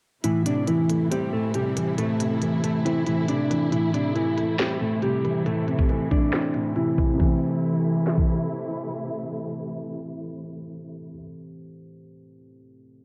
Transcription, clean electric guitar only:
0.24 E3 E4
0.46 D4 D5
0.68 E3 E4
1.11 G3 G4
1.33 A3 A4
1.55 G3 G4
1.98 A3 A4
2.64 A3 A4
2.85 E3 E4
3.07 E3 E4
3.29 D4 D5
3.72 E3 E4
3.94 D4 D5
4.15 E3 E4
4.59 G3 G4
4.81 A3 A4
5.02 G3 G4
5.46 A3 A4
6.11 D4 D5
6.76 E3 E4
7.20 E3

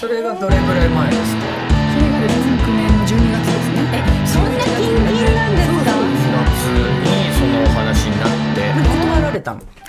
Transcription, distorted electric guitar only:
0.49 E2 B2 E3
1.09 A2 E3 A3
1.39 E2 B2 E3
1.69 D3 A3 D4
2.29 E2 B2 E3
2.58 A2 E3 A3
2.89 E2 B2
3.19 E2 B2 E3
3.77 E2 B2
4.05 G2 D3 G3
4.36 muted distorted electric guitar stroke
4.66 E2 B2 E3
4.94 A2 E3 A3
5.25 D3 A3 D4
5.84 F#3 C#4 F#4
6.15 D3 A3 D4
6.45 B2 F#3 B3
7.05 D3 A3 D4
7.36 F#3 C#4 F#4
7.67 D3 A3
7.96 D3 A3 D4
8.54 D3 A3
8.84 E3 B3 E4
9.13 muted distorted electric guitar stroke

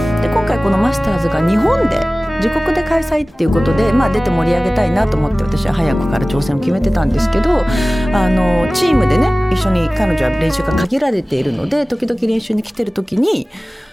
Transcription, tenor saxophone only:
Already playing: G#3
0.50 C#4
1.39 E4
2.29 D#4
3.54 C#4
4.15 B3
5.05 A3
5.32 G3
7.17 E4
7.76 D#4
8.06 D#4
8.71 F#4
9.61 E4
9.90 D#4
10.50 C#4

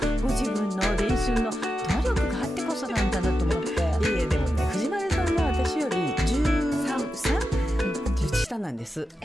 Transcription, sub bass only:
0.02 D1
0.83 E1
1.09 D1
1.90 B1
2.97 A1
3.24 B1
3.77 D2
4.04 A1
4.31 D2
5.11 E2
5.38 D2
6.18 A1
7.25 A1
7.52 A1
8.06 B1
8.32 F#1

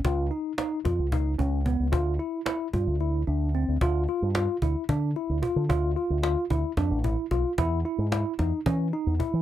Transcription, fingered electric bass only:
0.05 C#2
0.85 F2
0.99 C#2
1.39 C#2
1.80 C#2
1.92 D2
2.73 G2
2.87 D2
3.27 D2
3.68 D2
3.81 D2
4.22 G2
4.62 D2
4.89 D3
5.30 D2
5.56 D3
5.70 D2
6.10 D2
6.50 D2
6.77 F2
6.90 A1
7.31 B1
7.58 E2
7.98 G#2
8.39 E2
8.66 E3
9.06 E2
9.33 E3

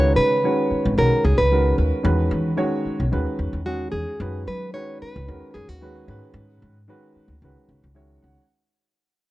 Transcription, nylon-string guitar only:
Already playing: C#5
0.16 B4
0.98 A#4
1.25 G#4
1.38 B4
3.66 F#4
3.92 G#4
4.48 B4
4.74 C#5
5.02 B4
5.54 G#4
5.69 F#4

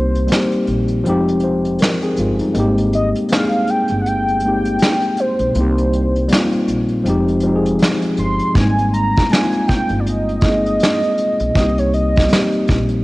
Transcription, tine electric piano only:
Already playing: G3 A#3 C4 D#4 G4
0.27 G3 A#3 C4
0.32 D#4 G4
1.04 F3 G#3 C4
1.08 D#4 G4
1.44 D#4 C5
1.81 A#4
2.03 C4 G#4
2.19 G#3 F4
2.41 G3 D#4
2.54 G#3 A#3 C4
2.59 D#4 G4
3.28 G#3 A#3 C4
3.33 D#4 G#4
4.42 G#3 A#3 C4
4.47 D#4 G4
5.55 G3 A#3 C4
5.59 D#4 G4
6.28 G3 A#3 C4
6.33 D#4 F4
7.04 F3 G#3 C4
7.08 D#4 G4
7.43 F3 G#3 C4
7.48 D#4 G4
7.56 G#4
8.54 G#3 A#3 C4
8.58 G3 D#4
9.30 G#3 A#3 C4
9.34 D#4 F4
10.43 G#3 A#3 C4
10.47 D#4 G#4
11.54 G3 A#3 C4
11.58 D#4 G4
12.27 G3 A#3 C4
12.32 D#4 G4

